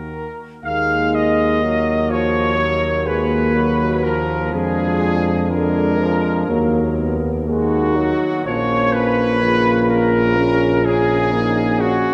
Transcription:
Already playing: tuba D#2, trombone D#3, french horn section A#3, trumpet section A#4
0.64 tuba D#2, trombone G#3, euphonium A#3, french horn section D#4, trumpet section F5
1.14 trumpet section D#5
1.62 trombone F#3, french horn section F#4
2.10 trombone F3, trumpet section C#5
2.57 trombone F#3, euphonium A#3, french horn section F#4
3.06 trombone G#3, trumpet section B4
3.55 trombone F#3
4.04 trombone F3, trumpet section A#4
4.52 tuba F2, euphonium G#3, french horn section D4, trumpet section G#4
5.50 trombone D3, euphonium G#3, french horn section D4, trumpet section A#4
6.00 trombone F3
6.49 tuba D#2, trombone F#3, euphonium A#3, french horn section D#4
6.98 euphonium B3
7.47 trombone G#3, euphonium A#3, french horn section D#4, trumpet section F#4
7.96 trombone F#3
8.45 tuba A#1, trombone F3, euphonium A#3, french horn section C#4, trumpet section C#5
8.93 trumpet section B4
9.42 trombone C#3, french horn section F4
9.89 trumpet section A#4
10.37 euphonium C#4
10.84 euphonium C#4, trumpet section G#4
11.33 euphonium A#3, french horn section D#4
11.78 french horn section C#4, trumpet section F#4

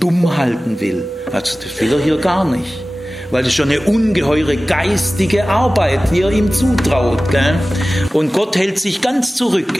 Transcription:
0.21 synth drone B1 F#2, ambient pad F#3, singing bowl B4
0.42 ambient pad B3
2.03 ambient pad D4
3.95 ambient pad B4
6.04 taiko

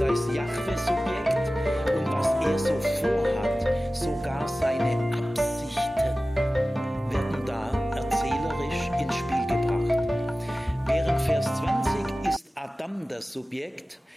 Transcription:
Already playing: kora F3 A#3 F4 G4 C5
0.09 upright bass A#1, kora A#2, balafon F4
0.29 kora G5
0.39 kora F5
0.48 kora E5
0.57 kora D5
0.68 upright bass A#1, kora D4 E5
0.77 kora D5
0.87 kora C5, balafon F5
0.97 kora A#4
1.06 kora D4 C5
1.17 kora D5
1.26 upright bass C2, kora C5, balafon E5
1.36 kora A#4
1.47 kora A4
1.56 kora A#4
1.66 kora C3 A4, balafon D5
1.76 kora G4
1.85 upright bass G2, kora A4, balafon C5
1.96 kora G4
2.06 kora C4 F4
2.16 kora E4
2.24 upright bass D2, kora D4, balafon E5
2.35 kora E4
2.44 upright bass G1, kora G2 D5, balafon A#4
2.65 balafon C5, kora D5
2.85 balafon D5
3.03 upright bass G1, kora A#3, balafon A#4
3.25 balafon C5
3.43 kora A#3, balafon D5
3.61 upright bass F1
3.66 balafon C5
4.01 kora F3
4.20 upright bass C2
4.40 kora F4 G4
4.59 upright bass F2, balafon E5
4.79 upright bass A#1, kora A#2 F5, balafon F5
4.99 kora F5
5.38 upright bass A#1, kora D4, balafon D5
5.77 kora D4, balafon F5
5.97 upright bass C2, balafon E5
6.16 kora G4
6.36 kora C3, balafon D5
6.55 upright bass G2, balafon C5
6.75 kora C4 D4
6.94 upright bass A1
7.14 upright bass G1, kora G2 D5, calabash thump
7.24 calabash click
7.33 kora D5, calabash click
7.62 calabash click
7.72 upright bass G1, kora A#3, calabash thump
7.92 calabash click
8.02 calabash click
8.11 kora A#3, balafon G5
8.21 calabash click
8.31 upright bass F1, balafon A5, calabash thump
8.50 kora C5, calabash click
8.71 kora F3
8.80 calabash click
8.90 upright bass C2, balafon F5, calabash thump, calabash click
9.00 calabash click
9.09 kora F4 G4, calabash click
9.30 upright bass F2, balafon G5
9.39 calabash click
9.48 upright bass A#1, kora A#2 F5, balafon F5, calabash thump
9.59 calabash click
9.69 kora F5, calabash click
9.90 balafon E5
9.98 calabash click
10.08 upright bass A#1, kora D4, balafon D5, calabash thump
10.29 calabash click
10.48 kora D4
10.57 calabash click
10.67 upright bass C2, calabash thump
10.86 kora G4, balafon E5, calabash click
11.07 kora C3, balafon F5
11.16 calabash click
11.26 upright bass G2, balafon E5, calabash thump, calabash click
11.37 calabash click
11.46 kora C4 D4, calabash click
11.66 upright bass C3, balafon G5
11.76 calabash click
11.85 upright bass G1, kora G2 D5, balafon A#5, calabash thump
11.95 calabash click
12.05 kora D5, calabash click
12.25 balafon G5

